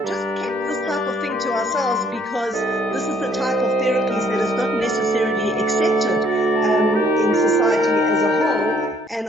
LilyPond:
<<
  \new Staff \with { instrumentName = "Flute" } { \time 3/4 \key c \dorian \tempo 4 = 82 bes''4 d'''8 c'''4 bes''8 | g''4 g''2 | fis''4 fis''4 fis''8 a''8 | bes''4 bes''4. r8 | }
  \new Staff \with { instrumentName = "Oboe" } { \time 3/4 \key c \dorian d'8 g'8 d'8 g'8 d'8 g'8 | ees''4 ees''2 | d''4 d''4 d''4 | g''4 g''4. r8 | }
  \new Staff \with { instrumentName = "Clarinet" } { \time 3/4 \key c \dorian g'2 r4 | a'8 g'8 c''4 bes'4 | a'4 a'4 fis'4 | g'8 f'8 bes'4 a'8 r8 | }
  \new Staff \with { instrumentName = "French horn" } { \time 3/4 \key c \dorian g8 bes8 g8 bes8 g8 bes8 | g4 g2 | a4 a4 a4 | ees'4 ees'4. r8 | }
  \new Staff \with { instrumentName = "Bassoon" } { \clef bass \time 3/4 \key c \dorian g,2~ g,8 r8 | c,2. | d,2. | ees,2 d,8 r8 | }
>>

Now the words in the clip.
just kept this type of thing to ourselves because this is the type of therapies that is not necessarily accepted um, in society as a whole. And